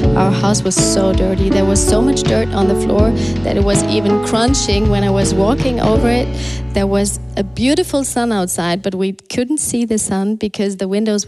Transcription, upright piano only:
X:1
M:4/4
L:1/8
Q:"Swing 16ths" 1/4=81
K:Bdor
V:1 name="Upright piano"
F2 [A,E]2 [F,D] F2 [A,F]- | [A,F]2 [G,E] [B,G]3 z2 | [A,CDF]8 |]
V:2 name="Upright piano"
[D,A,C] z4 [D,A,C] z2 | [E,G,A,B,] z4 z [E,=G,^A,]2 | z8 |]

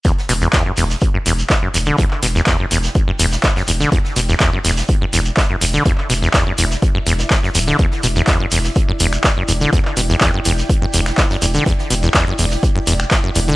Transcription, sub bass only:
X:1
M:4/4
L:1/8
Q:1/4=124
K:Em
V:1 name="Sub bass" clef=bass
z E,,, z E,,, z E,,, z E,,, | z E,,, z E,,, z E,,, z E,,, | z E,,, z E,,, z E,,, z E,,, | z E,,, z E,,, z E,,, z D,,, |
z E,,, z E,,, z E,,, z E,,, | z E,,, z E,,, z E,,, z E,,, | z E,,, z E,,, z E,,, z E,,, |]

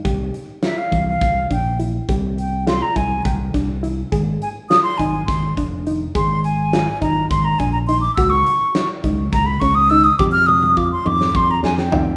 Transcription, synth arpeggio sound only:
X:1
M:7/8
L:1/8
Q:1/4=104
K:Cm
V:1 name="Synth arpeggio sound"
G2 F =E,2 D =E | G2 F =E2 D E | A2 F E2 D E | A2 F E2 D E |
_G2 _F E2 _D E | G2 F E2 D E |]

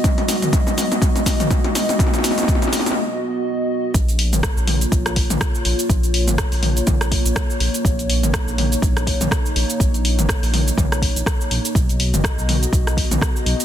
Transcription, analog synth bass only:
X:1
M:4/4
L:1/16
Q:"Swing 16ths" 1/4=123
K:Bbphr
V:1 name="Analog synth bass" clef=bass
z16 | z16 | B,,,3 A,,, z B,,,2 z B,,,2 z B,,, z2 B,,, z | B,,,3 A,,, z B,,,2 z B,,,2 z B,,, z2 B,,, z |
B,,,3 A,,, z B,,,2 z B,,,2 z B,,, z2 B,,, z | B,,,3 A,,, z B,,,2 z B,,,2 z B,,, z2 B,,, z | =B,,,3 ^F,,, z B,,,2 z B,,,2 z B,,, z2 B,,, z |]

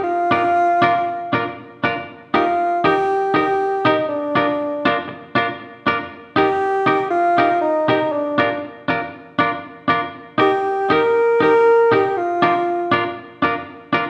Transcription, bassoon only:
X:1
M:4/4
L:1/8
Q:"Swing" 1/4=119
K:Eb
V:1 name="Bassoon"
F6 z2 | z F2 G2 G2 E | D4 z4 | z G3 F2 E E |
D2 z6 | z G2 B2 B2 G | F4 z4 |]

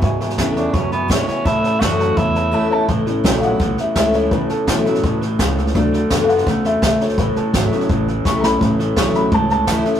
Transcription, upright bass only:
X:1
M:4/4
L:1/8
Q:1/4=168
K:A
V:1 name="Upright bass" clef=bass
G,,2 E,,2 F,,2 G,, z | A,,2 F,,2 E,,2 z2 | A,,,2 _B,,,2 =B,,, z C,,2 | E,, z B,,2 A,,2 C,,2 |
D,,2 F,,2 E,,2 D,,2 | A,,, z G,,, z A,,,2 B,,,2 | A,,,2 B,,,2 C,,2 D,,2 |]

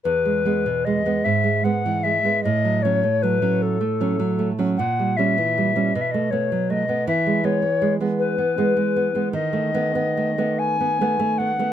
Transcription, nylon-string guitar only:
X:1
M:6/8
L:1/16
Q:3/8=51
K:E
V:1 name="Nylon-string guitar"
E,, G, [G,B,] B,, G, [G,B,] G,, G, [G,B,] E, G, [G,B,] | A,, F, [F,C] A, F, [F,C]2 A, [F,C] F, A, [F,C] | ^A,, =G, [G,C] E, G, [G,C] B,, =A, [A,B,] F, A, [A,B,] | E, G, [G,B,] B, G, [G,B,]2 B, [G,B,] G, B, [G,B,] |
D, A, [A,B,] B, A, [A,B,]2 B, [A,B,] A, B, [A,B,] |]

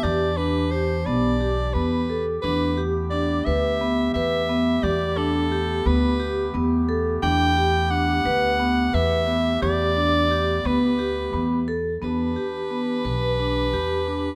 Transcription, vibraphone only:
X:1
M:7/8
L:1/8
Q:1/4=88
K:G
V:1 name="Vibraphone"
G D G B, G B, A | D G D B B, B B, | G D G B, G B, A | D G D B B, B B, |
G D G B, G B, A | B, G B, B D G D |]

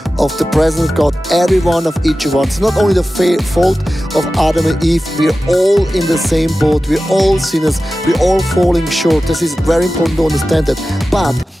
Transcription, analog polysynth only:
X:1
M:4/4
L:1/16
Q:1/4=126
K:C
V:1 name="Analog polysynth"
[G,A,CE]3 [G,A,CE] z3 [G,A,CE] z2 [G,A,CE]3 [G,A,CE] z2 | [A,B,DF]3 [A,B,DF] z3 [A,B,DF] z2 [A,B,DF]3 [A,B,DF] z2 | [E,G,B,D]3 [E,G,B,D] z3 [E,G,B,D] z2 [E,G,B,D]3 [E,G,B,D] z2 | [E,G,B,D]3 [E,G,B,D] z3 [E,G,B,D] z2 [E,G,B,D]3 [E,G,B,D] z2 |
[G,A,CE]3 [G,A,CE] z3 [G,A,CE] z2 [G,A,CE]3 [G,A,CE] z2 | [A,B,DF]3 [A,B,DF] z3 [A,B,DF] z2 [A,B,DF]3 [A,B,DF] z2 |]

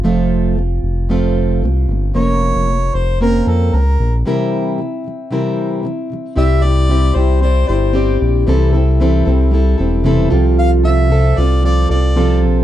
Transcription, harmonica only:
X:1
M:4/4
L:1/16
Q:"Swing 16ths" 1/4=114
K:F
V:1 name="Harmonica"
z16 | _d6 c2 B2 A2 B3 z | z16 | e2 d4 c2 c2 c4 z2 |
z16 | f2 e4 d2 d2 d4 z2 |]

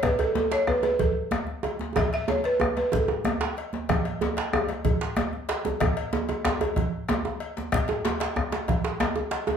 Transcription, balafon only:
X:1
M:12/8
L:1/8
Q:3/8=125
K:A
V:1 name="Balafon"
B A A c B B A3 z3 | e e c B2 B A4 z2 | z12 | z12 |
z12 |]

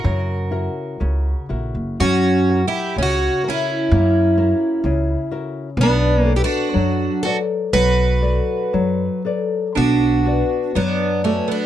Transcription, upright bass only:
X:1
M:2/4
L:1/16
Q:1/4=62
K:Bm
V:1 name="Upright bass" clef=bass
F,,4 C,,2 ^A,,, F,,, | F,,4 C,,2 z2 | F,,4 C,,2 z2 | B,,,4 F,,2 z2 |
B,,,4 F,,2 z2 | B,,,4 F,,4 |]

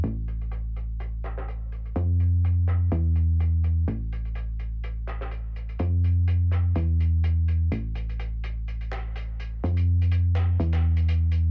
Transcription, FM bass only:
X:1
M:4/4
L:1/8
Q:"Swing 16ths" 1/4=125
K:Emix
V:1 name="FM bass" clef=bass
A,,,8 | =F,,4 E,,4 | A,,,8 | =F,,4 E,,4 |
A,,,8 | =F,,4 E,,4 |]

